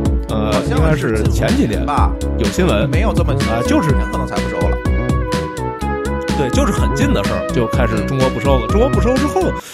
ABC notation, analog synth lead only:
X:1
M:4/4
L:1/16
Q:1/4=125
K:Bmix
V:1 name="Analog synth lead"
z16 | z12 c2 B2- | B4 B2 B2 c3 B3 A2 | G2 B2 G4 B4 d2 c2- |
c4 c2 c2 d3 c3 B2 |]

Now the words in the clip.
呃，应该是前几年吧，有新闻没有这么久啊，就是年可能才不收了。对，就是很近的事儿，就开始中国不收了。中国不收之后，